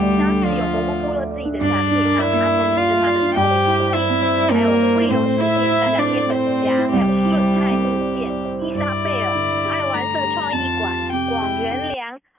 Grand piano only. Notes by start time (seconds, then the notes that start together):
Already playing: D2
0.02 D5
0.18 D4
0.31 A4
0.45 D5
0.59 A3
0.74 D5
0.89 E5
1.03 D5
1.16 E5
1.31 D5
1.45 D4
1.61 G2
1.75 D5
1.91 D4
2.05 A#4
2.20 D5
2.33 A#3
2.48 D5
2.63 E5
2.77 D5
2.91 E5
3.07 D5
3.22 D4
3.37 G2
3.51 C5
3.67 E4
3.80 C5
3.94 E4
4.10 C4
4.23 C5
4.38 D5
4.52 C5
4.67 D5
4.83 C5
4.96 E4
5.09 A2
5.26 C5
5.40 E4
5.56 C5
5.71 E4
5.86 C4
6.03 C5
6.16 D5
6.31 C5
6.47 D5
6.62 C5
6.78 E4
6.93 C2
7.09 C5
7.25 E4
7.40 C5
7.55 E4
7.71 C4
7.85 C5
8.01 D5
8.15 C5
8.30 D5
8.45 C5
8.61 E4
8.75 G2
9.05 G4
9.35 D3
9.65 G4
9.94 A3
10.23 G4
10.53 F2
10.82 G4
11.12 C3
11.42 G4
11.71 A4